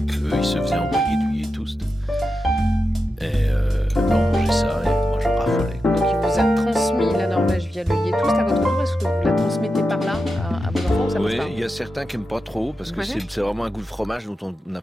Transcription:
0.00 0.27 D2 medium
0.17 open hi-hat soft
0.30 0.88 A#1 medium
0.30 0.88 D3 medium
0.30 0.88 G3 medium
0.30 0.89 C4 medium
0.30 0.89 F4 medium
0.30 open hi-hat soft
0.57 0.68 D5 medium
0.67 closed hi-hat soft
0.72 0.94 F5 medium
0.92 1.29 G5 loud
0.92 muted upright bass stroke soft
0.92 snare medium
1.05 1.77 D2 medium
1.05 open hi-hat soft
1.43 closed hi-hat medium
1.81 2.40 G1 medium
1.81 open hi-hat soft
2.09 2.20 D5 medium
2.19 2.44 F5 medium
2.19 closed hi-hat soft
2.44 2.56 D2 medium
2.44 2.79 G5 medium
2.58 3.04 F1 medium
2.58 open hi-hat soft
2.95 closed hi-hat medium
3.08 3.19 A#1 medium
3.20 3.32 G#1 medium
3.20 open hi-hat soft
3.33 4.05 G1 medium
3.33 open hi-hat soft
3.70 closed hi-hat soft
3.95 4.07 D3 medium
3.95 4.07 G3 medium
3.95 4.07 C4 medium
3.95 4.07 F4 medium
3.95 open hi-hat soft
4.07 4.66 F1 medium
4.07 4.33 F4 medium
4.07 4.33 A#4 medium
4.07 4.34 D5 medium
4.07 4.33 F5 medium
4.07 open hi-hat soft
4.32 4.46 G4 medium
4.32 4.46 G5 medium
4.32 snare soft
4.46 4.83 A#4 medium
4.46 4.83 D5 medium
4.46 4.83 F5 medium
4.46 4.82 A#5 medium
4.46 closed hi-hat medium
4.70 4.83 F#1 medium
4.70 open hi-hat soft
4.84 5.42 G1 medium
4.84 5.20 A4 medium
4.84 5.20 D5 medium
4.84 5.20 F5 medium
4.84 5.20 A5 medium
4.84 open hi-hat soft
5.21 5.58 F4 medium
5.21 5.59 A#4 medium
5.21 5.59 D5 medium
5.21 5.58 F5 medium
5.21 closed hi-hat soft
5.46 5.58 C3 medium
5.46 5.58 F3 medium
5.46 5.58 A#3 medium
5.46 5.58 E4 medium
5.46 muted upright bass stroke soft
5.59 6.31 A#1 medium
5.59 open hi-hat soft
5.84 5.96 E3 medium
5.84 5.96 A3 medium
5.84 5.96 D4 medium
5.84 5.96 G4 medium
5.97 6.23 G4 medium
5.97 6.23 G5 medium
5.97 closed hi-hat medium
6.01 6.23 A#4 medium
6.01 6.22 D5 medium
6.22 6.35 A4 medium
6.22 6.35 D5 medium
6.22 6.35 F5 medium
6.22 6.35 A5 medium
6.22 open hi-hat soft
6.35 7.06 D2 medium
6.35 6.72 A#5 medium
6.35 open hi-hat soft
6.39 6.72 A#4 medium
6.39 6.72 F5 medium
6.39 6.72 G5 medium
6.72 6.98 A4 medium
6.72 7.09 D5 medium
6.72 7.09 F5 medium
6.72 7.09 A5 medium
6.72 closed hi-hat soft
6.99 7.10 F3 medium
6.99 7.10 A#3 medium
6.99 7.10 E4 medium
6.99 7.10 A4 medium
7.10 7.45 G2 medium
7.10 7.47 D5 soft
7.10 open hi-hat soft
7.14 7.35 F4 soft
7.14 7.47 A#4 soft
7.14 7.47 F5 medium
7.36 7.47 D3 medium
7.36 7.47 G3 medium
7.36 7.48 C4 medium
7.36 7.48 F4 medium
7.48 7.83 F2 medium
7.48 closed hi-hat medium
7.73 open hi-hat soft
7.86 8.21 G2 medium
7.86 8.12 A4 medium
7.86 open hi-hat soft
7.90 8.12 A5 medium
8.13 8.24 A#4 medium
8.13 8.25 D5 medium
8.13 8.24 F5 medium
8.13 8.24 A#5 medium
8.23 8.59 D2 medium
8.23 8.25 C#6 medium
8.23 closed hi-hat soft
8.28 8.61 D5 medium
8.28 8.61 F5 medium
8.28 8.61 A#5 medium
8.28 8.61 D6 medium
8.49 8.61 D3 medium
8.49 8.61 G3 medium
8.49 8.61 C4 medium
8.49 8.62 F4 medium
8.49 open hi-hat soft
8.62 9.20 F2 medium
8.62 8.99 C6 medium
8.62 open hi-hat soft
8.66 8.99 C5 medium
9.00 closed hi-hat medium
9.04 9.38 A#4 medium
9.04 9.37 D5 medium
9.04 9.38 F5 soft
9.04 9.37 A#5 medium
9.23 9.36 G#2 medium
9.23 9.73 E3 medium
9.23 9.73 A3 medium
9.23 9.73 D4 medium
9.23 9.73 G4 medium
9.37 10.09 A#2 medium
9.37 open hi-hat soft
9.75 10.32 E3 medium
9.75 10.32 A3 soft
9.75 10.33 D4 soft
9.75 10.33 G4 medium
9.75 closed hi-hat soft
10.00 snare soft
10.12 10.84 F2 medium
10.12 snare soft
10.25 snare medium
10.38 floor tom medium
10.51 high tom medium
10.63 floor tom medium
10.75 snare medium
10.87 14.08 G1 medium
10.87 14.12 G2 medium
10.87 14.13 D3 medium
10.87 14.14 A#3 soft
10.87 14.14 F4 medium
10.87 14.16 A4 medium
10.87 kick soft
10.87 crash medium
11.12 cymbal swell soft

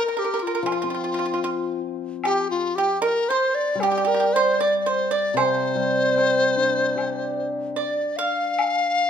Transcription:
0.00 0.20 A#4 medium
0.08 0.16 A#4 soft
0.17 0.44 G4 medium
0.17 0.23 A#4 soft
0.24 0.31 A#4 soft
0.34 0.38 A#4 soft
0.39 0.67 F4 medium
0.39 0.46 A#4 soft
0.47 0.54 A#4 medium
0.55 0.61 A#4 medium
0.63 2.99 F3 medium
0.63 0.71 F4 medium
0.63 high woodblock soft
0.69 1.81 F4 medium
0.69 0.79 F4 soft
0.82 2.41 C4 soft
0.82 0.88 F4 soft
0.90 0.93 F4 soft
0.94 1.02 F4 soft
1.04 1.10 F4 soft
1.14 1.18 F4 soft
1.19 1.24 F4 soft
1.26 1.32 F4 soft
1.34 1.40 F4 soft
1.44 1.80 F4 medium
2.24 2.72 G4 medium
2.24 2.48 G4 medium
2.24 high woodblock medium
2.50 2.77 F4 medium
2.75 3.01 G4 medium
3.02 3.26 A#4 medium
3.02 3.30 A#4 medium
3.02 low woodblock soft
3.29 3.56 C5 medium
3.29 3.78 C5 medium
3.55 3.82 D5 medium
3.75 5.74 G3 medium
3.80 4.09 G4 medium
3.80 3.88 G4 medium
3.80 high woodblock soft
3.92 3.96 G4 soft
3.98 4.03 G4 medium
4.05 4.10 G4 medium
4.05 4.35 A#4 medium
4.14 4.19 G4 medium
4.20 4.25 G4 soft
4.33 4.62 C5 medium
4.33 4.59 C5 medium
4.60 4.79 D5 medium
4.60 4.84 D5 medium
4.80 4.90 D5 medium
4.86 5.10 C5 medium
4.86 5.14 C5 medium
5.11 5.36 D5 medium
5.11 5.38 D5 medium
5.34 7.77 C3 medium
5.34 7.74 C5 medium
5.34 high woodblock medium
5.39 7.49 C5 loud
5.75 7.37 G3 soft
6.16 7.78 C4 soft
6.16 low woodblock soft
6.56 8.18 D4 soft
6.96 8.58 G4 soft
6.96 high woodblock soft
7.76 8.15 D5 medium
7.76 8.18 D5 medium
8.17 9.10 F5 medium
8.59 high woodblock medium

